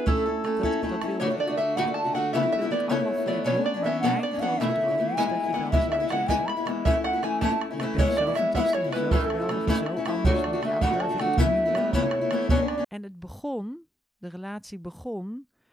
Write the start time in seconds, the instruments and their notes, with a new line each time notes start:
0.06 steel-string acoustic guitar A3 C#4 E4 A4, five-string banjo A4, bansuri A4, bodhran
0.26 steel-string acoustic guitar C#4 E4 A4
0.44 steel-string acoustic guitar A3 C#4 E4 A4, bodhran
0.63 steel-string acoustic guitar A3 C#4 E4 A4, bodhran
0.82 steel-string acoustic guitar A3 C#4 E4 A4, bodhran
1.01 steel-string acoustic guitar C#4 E4 A4, bodhran
1.20 steel-string acoustic guitar D2 A2 D3 A3 D4 F#4, five-string banjo C#5, bansuri C#5
1.30 steel-string acoustic guitar D3 A3 D4
1.39 bansuri D5, five-string banjo D5
1.47 steel-string acoustic guitar D3 A3 D4 F#4
1.57 steel-string acoustic guitar D3 A3 D4 F#4, five-string banjo E5, bansuri E5
1.76 steel-string acoustic guitar D2 A2 D3 A3 D4 F#4, bansuri F#5, five-string banjo F#5
1.85 steel-string acoustic guitar D3 A3 D4 F#4
1.94 five-string banjo A5, bansuri A5
2.04 steel-string acoustic guitar D3 A3 D4 F#4
2.14 steel-string acoustic guitar D3 A3 D4 F#4, bansuri F#5, five-string banjo F#5
2.33 steel-string acoustic guitar C#3 E3 A3 B3 E4, five-string banjo E5, bansuri F#5
2.38 bansuri E5
2.43 steel-string acoustic guitar A3 B3 E4
2.52 five-string banjo E5
2.61 steel-string acoustic guitar A3 B3 E4
2.71 steel-string acoustic guitar E3 A3 B3 E4, bansuri D5, five-string banjo D5
2.89 steel-string acoustic guitar C#3 E3 A3 B3 E4, bansuri C#5, five-string banjo C#5
2.99 steel-string acoustic guitar A3 B3 E4
3.17 steel-string acoustic guitar A3 B3 E4
3.26 steel-string acoustic guitar E3 A3 B3 E4, five-string banjo D5
3.44 steel-string acoustic guitar B2 F#3 B3 C#4 D4, bansuri C#5, five-string banjo C#5
3.54 steel-string acoustic guitar B3 C#4 D4
3.64 bansuri D5, five-string banjo D5
3.74 steel-string acoustic guitar B3 C#4 D4
3.83 steel-string acoustic guitar F#3 B3 C#4, bansuri E5, five-string banjo E5
3.87 steel-string acoustic guitar D4
4.00 steel-string acoustic guitar B2 F#3, bansuri F#5, five-string banjo F#5
4.04 steel-string acoustic guitar B3 C#4 D4
4.12 steel-string acoustic guitar B3 C#4 D4
4.20 bansuri D5, five-string banjo D5
4.31 steel-string acoustic guitar B3 C#4 D4
4.40 steel-string acoustic guitar F#3 B3 C#4 D4, bansuri F#5, five-string banjo F#5
4.58 steel-string acoustic guitar E2 B2 E3 A3 B3 E4, bansuri E5, five-string banjo E5
4.68 steel-string acoustic guitar E3 A3 B3 E4
4.88 steel-string acoustic guitar E3 A3 B3 E4
4.98 steel-string acoustic guitar E3 A3 B3 E4
5.15 steel-string acoustic guitar E3 G#3 B3 E4, bansuri G#5, five-string banjo G#5
5.26 steel-string acoustic guitar G#3 B3 E4
5.44 steel-string acoustic guitar G#3 B3 E4
5.53 steel-string acoustic guitar E3 G#3 B3 E4, five-string banjo F#5
5.71 steel-string acoustic guitar E3 G#3 B3 E4, bansuri E5, five-string banjo E5, bodhran
5.81 steel-string acoustic guitar G#3 B3 E4
5.90 bansuri E5, five-string banjo E5, bodhran
6.00 steel-string acoustic guitar G#3 B3 E4
6.09 steel-string acoustic guitar E3 G#3 B3 E4, bansuri F#5, five-string banjo F#5, bodhran
6.28 steel-string acoustic guitar E3 G#3 B3 E4, bansuri G#5, five-string banjo G#5, bodhran
6.37 steel-string acoustic guitar G#3 B3 E4
6.46 bansuri B5, five-string banjo B5, bodhran
6.57 steel-string acoustic guitar G#3 B3 E4
6.65 steel-string acoustic guitar E3 G#3 B3 E4, bodhran
6.85 steel-string acoustic guitar A2 E3 A3 C#4 E4, five-string banjo E5, bansuri E5, bodhran
6.94 steel-string acoustic guitar A3 C#4 E4
7.04 five-string banjo F#5, bansuri F#5, bodhran
7.13 steel-string acoustic guitar A3 C#4 E4
7.22 steel-string acoustic guitar E3 A3 C#4 E4, five-string banjo G#5, bansuri G#5, bodhran
7.41 steel-string acoustic guitar A2 E3 A3 C#4 E4, five-string banjo A5, bansuri A5, bodhran
7.51 steel-string acoustic guitar A3 C#4 E4
7.61 bodhran
7.71 steel-string acoustic guitar A3 C#4 E4
7.80 steel-string acoustic guitar E3 A3 C#4 E4, bodhran
7.98 steel-string acoustic guitar E3 G#3 B3 E4, bansuri C#5, five-string banjo C#5, bodhran
8.08 steel-string acoustic guitar G#3 B3 E4
8.17 bansuri D5, five-string banjo D5, bodhran
8.27 steel-string acoustic guitar G#3 B3 E4
8.35 steel-string acoustic guitar E3 G#3 B3 E4, bansuri E5, five-string banjo E5, bodhran
8.55 steel-string acoustic guitar E3 G#3 B3 E4, five-string banjo E5, bansuri F#5, bodhran
8.60 bansuri E5
8.64 steel-string acoustic guitar G#3 B3 E4
8.73 five-string banjo C#5, bansuri C#5, bodhran
8.84 steel-string acoustic guitar G#3 B3 E4
8.93 steel-string acoustic guitar E3 G#3 B3 E4, bansuri B4, five-string banjo B4, bodhran
9.11 steel-string acoustic guitar A2 E3 A3 C#4 E4, five-string banjo A4, bansuri A4, bodhran
9.22 steel-string acoustic guitar A3 C#4 E4
9.30 bodhran
9.40 steel-string acoustic guitar A3 C#4 E4
9.49 steel-string acoustic guitar E3 A3 C#4 E4, bodhran
9.67 steel-string acoustic guitar A2 E3 A3 C#4 E4, bodhran
9.78 steel-string acoustic guitar A3 C#4 E4
9.86 bodhran
9.97 steel-string acoustic guitar A3 C#4 E4
10.05 steel-string acoustic guitar E3 A3 C#4 E4, bodhran
10.24 steel-string acoustic guitar D2 A2 D3 A3 D4 F#4, bansuri C#5, bodhran
10.34 steel-string acoustic guitar D3 A3 D4 F#4
10.44 bansuri D5, bodhran
10.53 steel-string acoustic guitar D3 A3 D4 F#4
10.62 steel-string acoustic guitar D3 A3 D4 F#4, bansuri E5, bodhran
10.81 steel-string acoustic guitar D2 A2 D3 A3 D4 F#4, bansuri F#5, bodhran
10.91 steel-string acoustic guitar D3 A3 D4 F#4
11.00 bansuri A5, bodhran
11.09 steel-string acoustic guitar D3 A3 D4 F#4
11.18 steel-string acoustic guitar D3 A3 D4 F#4, bansuri F#5, bodhran
11.38 steel-string acoustic guitar C#3 E3 A3 B3 E4, bansuri E5, bodhran
11.46 steel-string acoustic guitar A3 B3 E4
11.65 steel-string acoustic guitar A3 B3 E4
11.75 steel-string acoustic guitar E3 A3 B3 E4, bodhran
11.93 steel-string acoustic guitar C#3 E3 A3 B3 E4, bansuri C#5, bodhran
12.02 steel-string acoustic guitar A3 B3 E4
12.11 bodhran
12.21 steel-string acoustic guitar A3 B3 E4
12.31 steel-string acoustic guitar E3 A3 B3 E4, bodhran
12.49 steel-string acoustic guitar B2 F#3 B3 C#4 D4, bansuri C#5, bodhran
12.59 steel-string acoustic guitar B3 C#4 D4
12.68 bansuri D5, bodhran
12.78 steel-string acoustic guitar B3 C#4 D4